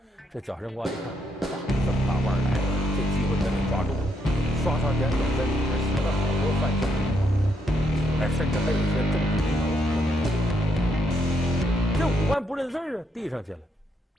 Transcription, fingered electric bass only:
0, 0, Header, 1, 2, 480
1, 0, Start_track
1, 0, Key_signature, -3, "minor"
1, 0, Tempo, 854701
1, 949, Time_signature, 4, 2, 24, 8
1, 6932, End_track
2, 0, Start_track
2, 0, Title_t, "Fingered electric bass"
2, 0, Program_c, 0, 33
2, 953, Note_on_c, 0, 24, 95
2, 1409, Note_off_c, 0, 24, 0
2, 1434, Note_on_c, 0, 31, 101
2, 1890, Note_off_c, 0, 31, 0
2, 1917, Note_on_c, 0, 24, 88
2, 2051, Note_off_c, 0, 24, 0
2, 2060, Note_on_c, 0, 24, 82
2, 2283, Note_off_c, 0, 24, 0
2, 2393, Note_on_c, 0, 27, 91
2, 2850, Note_off_c, 0, 27, 0
2, 2875, Note_on_c, 0, 24, 94
2, 3331, Note_off_c, 0, 24, 0
2, 3354, Note_on_c, 0, 31, 105
2, 3810, Note_off_c, 0, 31, 0
2, 3832, Note_on_c, 0, 24, 92
2, 3968, Note_off_c, 0, 24, 0
2, 3975, Note_on_c, 0, 24, 82
2, 4200, Note_off_c, 0, 24, 0
2, 4312, Note_on_c, 0, 27, 99
2, 4769, Note_off_c, 0, 27, 0
2, 4790, Note_on_c, 0, 32, 97
2, 5248, Note_off_c, 0, 32, 0
2, 5271, Note_on_c, 0, 39, 100
2, 5728, Note_off_c, 0, 39, 0
2, 5752, Note_on_c, 0, 34, 93
2, 5887, Note_off_c, 0, 34, 0
2, 5898, Note_on_c, 0, 32, 97
2, 6034, Note_off_c, 0, 32, 0
2, 6046, Note_on_c, 0, 34, 105
2, 6128, Note_off_c, 0, 34, 0
2, 6131, Note_on_c, 0, 32, 100
2, 6219, Note_off_c, 0, 32, 0
2, 6222, Note_on_c, 0, 29, 100
2, 6498, Note_off_c, 0, 29, 0
2, 6526, Note_on_c, 0, 34, 90
2, 6697, Note_off_c, 0, 34, 0
2, 6709, Note_on_c, 0, 32, 97
2, 6932, Note_off_c, 0, 32, 0
2, 6932, End_track
0, 0, End_of_file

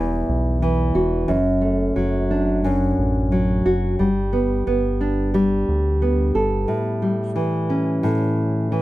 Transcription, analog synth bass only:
0, 0, Header, 1, 2, 480
1, 0, Start_track
1, 0, Key_signature, 2, "major"
1, 0, Tempo, 674916
1, 925, Time_signature, 4, 2, 24, 8
1, 6272, End_track
2, 0, Start_track
2, 0, Title_t, "Analog synth bass"
2, 0, Program_c, 0, 38
2, 0, Note_on_c, 0, 28, 83
2, 174, Note_off_c, 0, 28, 0
2, 206, Note_on_c, 0, 35, 99
2, 657, Note_off_c, 0, 35, 0
2, 676, Note_on_c, 0, 28, 78
2, 901, Note_off_c, 0, 28, 0
2, 919, Note_on_c, 0, 30, 104
2, 1374, Note_off_c, 0, 30, 0
2, 1399, Note_on_c, 0, 30, 93
2, 2094, Note_off_c, 0, 30, 0
2, 2125, Note_on_c, 0, 33, 103
2, 2577, Note_off_c, 0, 33, 0
2, 2602, Note_on_c, 0, 30, 69
2, 2825, Note_off_c, 0, 30, 0
2, 2844, Note_on_c, 0, 31, 99
2, 3297, Note_off_c, 0, 31, 0
2, 3324, Note_on_c, 0, 31, 88
2, 4017, Note_off_c, 0, 31, 0
2, 4043, Note_on_c, 0, 38, 94
2, 4496, Note_off_c, 0, 38, 0
2, 4519, Note_on_c, 0, 31, 94
2, 4743, Note_off_c, 0, 31, 0
2, 6272, End_track
0, 0, End_of_file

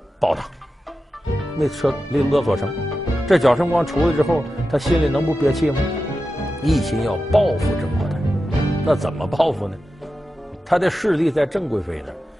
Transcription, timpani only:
0, 0, Header, 1, 2, 480
1, 0, Start_track
1, 0, Tempo, 601805
1, 1016, Time_signature, 3, 2, 24, 8
1, 5339, Tempo, 625000
1, 9317, End_track
2, 0, Start_track
2, 0, Title_t, "Timpani"
2, 0, Program_c, 0, 47
2, 1011, Note_on_c, 0, 43, 52
2, 1699, Note_off_c, 0, 43, 0
2, 5387, Note_on_c, 0, 43, 31
2, 5436, Note_off_c, 0, 43, 0
2, 5445, Note_on_c, 0, 43, 33
2, 5499, Note_off_c, 0, 43, 0
2, 5509, Note_on_c, 0, 43, 35
2, 5556, Note_off_c, 0, 43, 0
2, 5565, Note_on_c, 0, 43, 34
2, 5609, Note_off_c, 0, 43, 0
2, 5618, Note_on_c, 0, 43, 38
2, 5680, Note_off_c, 0, 43, 0
2, 5687, Note_on_c, 0, 43, 42
2, 5737, Note_off_c, 0, 43, 0
2, 5746, Note_on_c, 0, 43, 38
2, 5797, Note_off_c, 0, 43, 0
2, 5806, Note_on_c, 0, 43, 40
2, 5856, Note_off_c, 0, 43, 0
2, 5865, Note_on_c, 0, 43, 48
2, 5911, Note_off_c, 0, 43, 0
2, 5921, Note_on_c, 0, 43, 47
2, 5975, Note_off_c, 0, 43, 0
2, 5984, Note_on_c, 0, 43, 50
2, 6041, Note_off_c, 0, 43, 0
2, 6049, Note_on_c, 0, 43, 56
2, 6094, Note_off_c, 0, 43, 0
2, 6103, Note_on_c, 0, 43, 55
2, 6156, Note_off_c, 0, 43, 0
2, 6165, Note_on_c, 0, 43, 62
2, 6212, Note_off_c, 0, 43, 0
2, 6221, Note_on_c, 0, 43, 58
2, 6275, Note_off_c, 0, 43, 0
2, 6284, Note_on_c, 0, 43, 63
2, 6333, Note_off_c, 0, 43, 0
2, 6342, Note_on_c, 0, 43, 73
2, 6393, Note_off_c, 0, 43, 0
2, 6403, Note_on_c, 0, 43, 74
2, 6448, Note_off_c, 0, 43, 0
2, 6457, Note_on_c, 0, 43, 81
2, 6509, Note_off_c, 0, 43, 0
2, 6519, Note_on_c, 0, 43, 73
2, 6573, Note_off_c, 0, 43, 0
2, 6582, Note_on_c, 0, 43, 88
2, 6627, Note_off_c, 0, 43, 0
2, 6636, Note_on_c, 0, 43, 84
2, 6694, Note_off_c, 0, 43, 0
2, 6704, Note_on_c, 0, 43, 92
2, 6755, Note_off_c, 0, 43, 0
2, 6764, Note_on_c, 0, 43, 89
2, 6989, Note_off_c, 0, 43, 0
2, 9317, End_track
0, 0, End_of_file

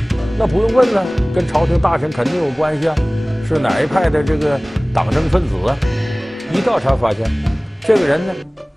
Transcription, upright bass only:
0, 0, Header, 1, 3, 480
1, 0, Start_track
1, 0, Tempo, 714286
1, 75, Time_signature, 4, 2, 24, 8
1, 5662, End_track
2, 0, Start_track
2, 0, Title_t, "Upright bass"
2, 0, Program_c, 0, 32
2, 73, Note_on_c, 0, 33, 98
2, 455, Note_off_c, 0, 33, 0
2, 791, Note_on_c, 0, 35, 79
2, 983, Note_off_c, 0, 35, 0
2, 1035, Note_on_c, 0, 36, 89
2, 1226, Note_off_c, 0, 36, 0
2, 1997, Note_on_c, 0, 33, 89
2, 2378, Note_off_c, 0, 33, 0
2, 3200, Note_on_c, 0, 35, 90
2, 3389, Note_off_c, 0, 35, 0
2, 3433, Note_on_c, 0, 28, 85
2, 3624, Note_off_c, 0, 28, 0
2, 3679, Note_on_c, 0, 34, 81
2, 3868, Note_off_c, 0, 34, 0
2, 3915, Note_on_c, 0, 33, 95
2, 4106, Note_off_c, 0, 33, 0
2, 4874, Note_on_c, 0, 38, 91
2, 5065, Note_off_c, 0, 38, 0
2, 5662, End_track
3, 0, Start_track
3, 0, Title_t, "Muted upright bass strokes"
3, 3106, Note_on_c, 9, 29, 50
3, 3173, Note_off_c, 9, 29, 0
3, 5662, End_track
0, 0, End_of_file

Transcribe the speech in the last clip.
那不用问了，跟朝廷大臣肯定有关系啊，是哪一派的这个党政分子啊？一调查发现，这个人呢，